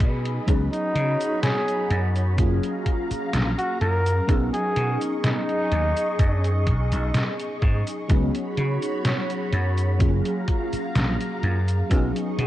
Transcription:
Already playing: F#3 B3 C#4 D#4 G#4 D#5 B5
0.00 B2, kick, closed hi-hat
0.25 closed hi-hat
0.46 C#2 F#3 B3 C#4 D#4 F#4 G#4 C#5 B5, kick, closed hi-hat, cabasa
0.73 D#4, closed hi-hat, cabasa
0.95 C#3, closed hi-hat
1.21 closed hi-hat, cabasa
1.43 G#4, snare, closed hi-hat, cabasa
1.68 closed hi-hat, cabasa
1.91 F#2, closed hi-hat
2.16 closed hi-hat, cabasa
2.37 F#1 F#3 A#3 C#4 F4 G#4 F5 A#5, kick, closed hi-hat, cabasa
2.63 closed hi-hat, cabasa
2.86 kick, closed hi-hat
3.11 muted slap bass stroke, closed hi-hat, cabasa
3.33 A#1, snare, closed hi-hat, cabasa
3.58 F#4, closed hi-hat, cabasa
3.81 F#2 A#4, closed hi-hat
4.06 closed hi-hat, cabasa
4.27 B1 F#3 B3 C#4 D#4 G#4 D#5 C#6, kick, closed hi-hat, cabasa
4.54 G#4, closed hi-hat, cabasa
4.76 B2, closed hi-hat
5.01 closed hi-hat, cabasa
5.24 D#4, snare, closed hi-hat, cabasa
5.49 closed hi-hat, cabasa
5.72 D#2, closed hi-hat
5.97 closed hi-hat, cabasa
6.19 F#2, kick, closed hi-hat, cabasa
6.44 closed hi-hat, cabasa
6.67 B1, kick, closed hi-hat
6.92 B1, closed hi-hat, cabasa
7.14 snare, closed hi-hat, cabasa
7.40 closed hi-hat, cabasa
7.62 G#2, kick, closed hi-hat
7.87 closed hi-hat, cabasa
8.08 C#2 F#3 B3 C#4 D#4 F#4 G#4 C#5 B5, kick, closed hi-hat, cabasa
8.35 closed hi-hat, cabasa
8.57 C#3, closed hi-hat
8.82 closed hi-hat, cabasa
9.05 snare, closed hi-hat, cabasa
9.30 closed hi-hat, cabasa
9.53 F#2, closed hi-hat
9.78 closed hi-hat, cabasa
9.99 F#1 F#3 A#3 C#4 F4 G#4 F5 A#5, kick, closed hi-hat, cabasa
10.25 closed hi-hat, cabasa
10.48 kick, closed hi-hat
10.73 muted slap bass stroke, closed hi-hat, cabasa
10.95 A#1, snare, closed hi-hat, cabasa
11.20 closed hi-hat, cabasa
11.43 F#2, closed hi-hat
11.68 closed hi-hat, cabasa
11.89 B1 F#3 B3 C#4 D#4 G#4 D#5 C#6, kick, closed hi-hat, cabasa
12.16 closed hi-hat, cabasa
12.38 B2, closed hi-hat

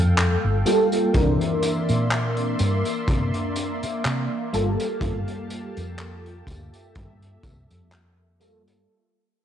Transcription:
Already playing: F2 G3 A#3 F4 A4 F5 G5
0.18 clap, closed hi-hat, tambourine
0.44 G1
0.66 G3 A#3 F4 A4, closed hi-hat, tambourine
0.92 closed hi-hat, tambourine
1.13 C2 E3 A#3 C4 D4 A#4 D5 E5 C6, kick, closed hi-hat, tambourine
1.41 closed hi-hat
1.62 closed hi-hat, tambourine
1.89 A#2, closed hi-hat, tambourine
2.11 clap, closed hi-hat, tambourine
2.37 closed hi-hat
2.59 G2, closed hi-hat, tambourine
2.85 closed hi-hat, tambourine
3.08 C3, kick, closed hi-hat, tambourine
3.34 closed hi-hat
3.56 closed hi-hat, tambourine
3.83 muted fretless electric bass stroke, closed hi-hat, tambourine
4.05 C3, clap, closed hi-hat, tambourine
4.53 G1 G3 A#3 F4 G4 A4 F5 A5, closed hi-hat, tambourine
4.80 closed hi-hat, tambourine
5.00 G1 G3 A#3 F4 A4, kick, closed hi-hat, tambourine
5.28 closed hi-hat
5.50 closed hi-hat, tambourine
5.76 F2, closed hi-hat, tambourine
5.98 clap, closed hi-hat, tambourine
6.26 closed hi-hat
6.47 D2 E5, kick, closed hi-hat, tambourine
6.73 closed hi-hat, tambourine
6.95 G2, kick, closed hi-hat, tambourine
7.22 closed hi-hat
7.43 C2, kick, closed hi-hat, tambourine
7.70 F2, closed hi-hat, tambourine
7.92 clap, closed hi-hat, tambourine
8.40 G3 A#3 F4 A4, closed hi-hat, tambourine
8.67 G2, closed hi-hat, tambourine

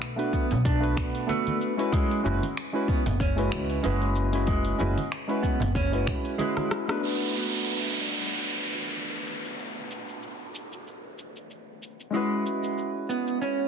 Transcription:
0.02 finger snap, open hi-hat, shaker
0.16 A3 B3 D4 F#4 B4, open hi-hat
0.33 B3, kick, shaker
0.51 B1, open hi-hat, low conga, shaker
0.65 D4, kick, open hi-hat, shaker
0.80 A3 B3 D4 F#4 B4, open hi-hat
0.97 finger snap, kick, shaker
1.15 open hi-hat, shaker
1.27 A3 B3 D4 F#4 B4, open hi-hat, high conga, shaker
1.47 open hi-hat, high conga
1.62 shaker
1.77 G#3 C#4 E4 F#4 B4, open hi-hat, shaker
1.92 G#3, kick, open hi-hat, shaker
2.11 open hi-hat
2.23 F#1 G#3 C#4 E4 F#4 B4, shaker
2.42 open hi-hat, high conga, shaker
2.57 finger snap, open hi-hat, shaker
2.73 G#3 C#4 E4 F#4 B4
2.88 B3, kick, shaker
3.06 F#1, open hi-hat, low conga, shaker
3.20 C#4, kick, open hi-hat, shaker
3.36 G#3 C#4 E4 F#4 B4, open hi-hat
3.52 C#2, finger snap, shaker
3.70 open hi-hat, shaker
3.83 F#1 G#3 C#4 E4 F#4 B4, open hi-hat, shaker
4.02 open hi-hat
4.15 shaker
4.32 G#3 C#4 E4 F#4 B4, open hi-hat, shaker
4.47 G#3, kick, open hi-hat, shaker
4.65 open hi-hat
4.78 F#1 G#3 C#4 E4 F#4 B4, shaker
4.97 open hi-hat, high conga, shaker
5.12 finger snap, open hi-hat, shaker
5.28 G#3 C#4 E4 F#4 B4, open hi-hat
5.43 B3, kick, shaker
5.60 F#1, open hi-hat, low conga, shaker
5.75 C#4, kick, open hi-hat, shaker
5.92 G#3 C#4 E4 F#4 B4, open hi-hat
6.07 finger snap, kick, low conga, shaker
6.25 open hi-hat, shaker
6.38 G#3 C#4 E4 F#4 B4, open hi-hat, high conga, shaker
6.57 cross-stick, open hi-hat, high conga
6.71 cross-stick, shaker
6.88 A3 B3 D4 F#4 B4, cross-stick, open hi-hat, shaker
7.01 A3 B3 D4, downlifter, shaker
7.05 F#4 B4
7.35 shaker
7.53 shaker
7.99 shaker
8.32 shaker
8.63 shaker
8.81 shaker
8.95 shaker
9.27 shaker
9.45 shaker
9.59 shaker
9.91 shaker
10.09 shaker
10.23 shaker
10.55 shaker
10.72 shaker
10.87 shaker
11.18 shaker
11.36 shaker
11.50 shaker
11.83 shaker
12.00 shaker
12.10 G#3 C#4 E4
12.15 F#4 B4, shaker
12.46 shaker
12.64 shaker
12.78 shaker
13.09 B3, shaker
13.27 shaker
13.42 C#4, shaker

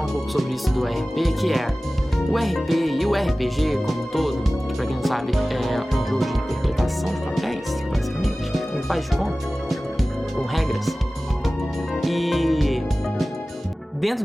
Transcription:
Already playing: C#2 C3 G#3 D#4 F4 G#4 C#5 C#6
0.07 A#4, closed hi-hat, triangle
0.23 muted triangle
0.37 snare, closed hi-hat, muted triangle
0.52 muted fingered electric bass stroke, muted triangle
0.64 G#1 A#3 C4 F#4 C5 C6, kick, closed hi-hat, triangle
0.81 muted triangle
0.94 D#4 A#4, closed hi-hat, muted triangle
1.11 muted triangle
1.25 G#1, kick, closed hi-hat, triangle
1.38 G#2 D#4 C5, muted triangle
1.54 snare, closed hi-hat, muted triangle
1.69 kick, muted triangle
1.83 C#2, open hi-hat, triangle
1.97 kick, muted triangle
2.12 D#2 F#3 C#4 F4 A#4 A#5, kick, closed hi-hat, muted triangle
2.26 muted triangle
2.41 closed hi-hat, triangle
2.56 D#4 C5, muted triangle
2.71 snare, closed hi-hat, muted triangle
2.86 muted fingered electric bass stroke, muted triangle
2.99 C#2 F4 C#5, closed hi-hat, triangle
3.15 muted triangle
3.28 G#1 A#3 C4 F#4 C5 D#5 C6, kick, closed hi-hat, muted triangle
3.44 muted triangle
3.59 G#1, kick, closed hi-hat, triangle
3.72 G#2 D#4 C5, muted triangle
3.88 snare, closed hi-hat, muted triangle
4.02 muted triangle
4.15 C2 C#4 A#4, open hi-hat, triangle
4.32 closed hi-hat, muted triangle
4.45 C#2 G#3 D#4 F4 C#5 C#6, kick, closed hi-hat, muted triangle
4.60 muted triangle
4.74 closed hi-hat, triangle
4.90 muted triangle
5.03 C4 G#4, snare, closed hi-hat, muted triangle
5.19 muted fingered electric bass stroke, muted triangle
5.32 G#1 G#3 A#3 C4 D#4 F#4 C5 D#5 C6, kick, snare, crash, triangle
5.49 muted triangle
5.61 G#3 C4 D#4 G#4, closed hi-hat, muted triangle
5.78 muted triangle
5.91 G#1 G#3 C4 D#4 C5, kick, closed hi-hat, triangle
6.07 G#2, muted triangle
6.21 G#3 C4 D#4, snare, closed hi-hat, muted triangle
6.35 kick, muted triangle
6.49 C#2, closed hi-hat, triangle
6.64 kick, muted triangle
6.78 D#2 F#3 C#4 F4 F#4 A#4 D#5 A#5, kick, closed hi-hat, muted triangle
6.94 muted triangle
7.07 closed hi-hat, triangle
7.22 F4 C#5, muted triangle
7.37 snare, closed hi-hat, muted triangle
7.52 muted fingered electric bass stroke, muted triangle
7.65 C#2 D#4 C5, closed hi-hat, triangle
7.81 muted triangle
7.94 G#1 A#3 C4 F#4 D#5 D#6, kick, closed hi-hat, muted triangle
8.10 muted triangle
8.24 muted fingered electric bass stroke, kick, closed hi-hat, triangle
8.39 G#1, muted triangle
8.53 F#4 D#5, snare, closed hi-hat, muted triangle
8.68 muted triangle
8.82 C2, open hi-hat, triangle
8.97 closed hi-hat, muted triangle
9.11 C#2 C3 D#4 F4 G#4 C#5 F5 C#6, kick, closed hi-hat, muted triangle
9.25 muted triangle
9.40 closed hi-hat, triangle
9.55 muted triangle
9.69 snare, closed hi-hat, muted triangle
9.85 muted fingered electric bass stroke, muted triangle
9.99 G#1 A#3 C4 F#4 C5 C6, kick, snare, closed hi-hat, triangle
10.14 muted triangle
10.28 closed hi-hat, muted triangle
10.44 muted triangle
10.57 G#1, kick, closed hi-hat, triangle
10.72 G#2, snare, muted triangle
10.87 snare, closed hi-hat, muted triangle
11.01 kick, muted triangle
11.15 C#2, open hi-hat, triangle
11.30 kick, closed hi-hat, muted triangle
11.44 D#2 F#3 C#4 F4 A#4 A#5, kick, closed hi-hat, muted triangle
11.60 muted triangle
11.73 closed hi-hat, triangle
11.88 D#4 C5, muted triangle
12.03 snare, closed hi-hat, muted triangle
12.18 muted fingered electric bass stroke, muted triangle
12.32 C#2 D#4 A#4 C5, closed hi-hat, triangle
12.47 muted triangle
12.52 D#5
12.61 G#1 A#3 C4 F#4 G#4 G#5, kick, closed hi-hat, muted triangle
12.73 F5, muted triangle
12.90 G#1, kick, closed hi-hat, triangle
13.04 G#2 F#4 D#5, muted triangle
13.20 snare, closed hi-hat, muted triangle
13.35 muted triangle
13.48 muted fingered electric bass stroke, open hi-hat, triangle
13.63 F#2, closed hi-hat, muted triangle

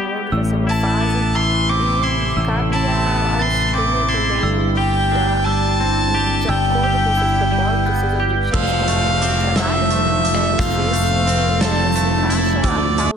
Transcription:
Already playing: G3 B3 E4
0.00 G4
0.31 A1 A2 C3 A3 E6
0.67 E4 A5
1.00 B3 D6
1.35 E3 C6 E6
1.69 C4 D6
2.03 E4 C6 D6
2.36 A1 A2 E4 E6
2.72 E4 A5
3.06 B3 E6
3.39 E3 C6 A6
3.74 C4 D6
4.08 E4 C6 A6
4.43 G1 G2 G3 D4 E6
4.77 G4 G5
5.11 D4 D6
5.45 G3 A5 E6
5.80 C4
6.14 G4 D6
6.48 G1 G3 E4 B4 G5 E6
6.83 G4
7.17 E4 E6
7.51 G3 G6
7.86 B3
8.20 G4 G6
8.53 F1 F3 F4 A4 F5 E6, kick, crash
8.88 A3, closed hi-hat
9.21 C4 D6, closed hi-hat
9.56 F3 E5 E6, snare, closed hi-hat
9.90 A3, closed hi-hat
10.24 D6, closed hi-hat
10.58 F1 F3 C4 F5 E6, kick, closed hi-hat
10.93 A3, closed hi-hat
11.27 C4 E6, closed hi-hat
11.61 F3 A5 A6, snare, closed hi-hat
11.95 A3, closed hi-hat
12.29 E4 A6, closed hi-hat
12.63 D2 D3 C4 F4 D5 E6, kick, closed hi-hat
12.98 A3, closed hi-hat

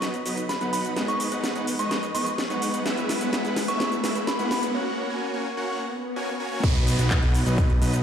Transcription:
Already playing: B1 F#3 B3 D#4 B4 D#5 C#6, riser
0.02 snare, closed hi-hat, cabasa
0.14 closed hi-hat, cabasa
0.26 B1 F#3 B3 D#4 B4 D#5, open hi-hat, cabasa
0.37 closed hi-hat, cabasa
0.49 B5, snare, closed hi-hat, cabasa
0.61 B1 F#3 B3 D#4 B4 F#5, closed hi-hat, cabasa
0.73 B5, open hi-hat, cabasa
0.85 closed hi-hat, cabasa
0.96 G#1 G#3 B3 D#4 B4 D#5, snare, closed hi-hat, cabasa
1.08 C#6, closed hi-hat, cabasa
1.20 open hi-hat, cabasa
1.32 G#1 G#3 B3 D#4 B4 F#5, closed hi-hat, cabasa
1.44 snare, closed hi-hat, cabasa
1.56 G#1 G#3 B3 D#4 B4 F#5, closed hi-hat, cabasa
1.67 open hi-hat, cabasa
1.79 G#1 G#3 B3 D#4 B4 D#5 C#6, closed hi-hat, cabasa
1.91 snare, closed hi-hat, cabasa
2.03 closed hi-hat, cabasa
2.15 G#1 G#3 B3 D#4 B4 D#5 C#6, open hi-hat, cabasa
2.26 closed hi-hat, cabasa
2.38 snare, closed hi-hat, cabasa
2.50 G#2 G#3 B3 D#4 B4 F#5, closed hi-hat, cabasa
2.62 open hi-hat, cabasa
2.74 closed hi-hat, cabasa
2.85 E1 G#3 B3 E4 B4 E5, snare, closed hi-hat, cabasa
2.97 closed hi-hat, cabasa
3.09 snare, open hi-hat, cabasa
3.21 E1 G#3 B3 E4 B4 F#5, closed hi-hat, cabasa
3.33 snare, closed hi-hat, cabasa
3.45 E1 G#3 B3 E4 B4 F#5, closed hi-hat, cabasa
3.56 snare, open hi-hat, cabasa
3.68 E1 G#3 B3 E4 B4 E5 C#6, closed hi-hat, cabasa
3.80 snare, closed hi-hat, cabasa
3.92 closed hi-hat, cabasa
4.04 E1 G#3 B3 E4 B4 E5, snare, open hi-hat, cabasa
4.16 closed hi-hat, cabasa
4.27 B5, snare, closed hi-hat, cabasa
4.39 E2 G#3 B3 E4 B4 F#5, closed hi-hat, cabasa
4.51 B5, snare, open hi-hat, cabasa
4.63 closed hi-hat, cabasa
4.75 A#3 C#4 F#4 C#5 F#5
5.10 A#3 C#4 F#4 C#5 G#5
5.34 A#3 C#4 F#4 C#5 G#5
5.57 A#3 C#4 F#4 C#5 F#5
5.69 swell
6.16 A#3 C#4 F#4 C#5 G#5
6.40 A#3 C#4 F#4 C#5 G#5
6.52 A#3 C#4 F#4 C#5 G#5
6.64 B1 F#3 B3 D#4 B4 D#5, kick, closed hi-hat, crash, downlifter, cabasa
6.75 closed hi-hat
6.87 open hi-hat, cabasa
6.99 B1 F#3 B3 D#4 B4 F#5, closed hi-hat, cabasa
7.11 kick, clap, closed hi-hat, cabasa
7.23 B1 F#3 B3 D#4 B4 F#5, closed hi-hat
7.34 open hi-hat, cabasa
7.46 B1 F#3 B3 D#4 B4 D#5, closed hi-hat, cabasa
7.58 kick, closed hi-hat, cabasa
7.70 closed hi-hat
7.82 B1 F#3 B3 D#4 B4 D#5, open hi-hat, cabasa
7.93 closed hi-hat, cabasa

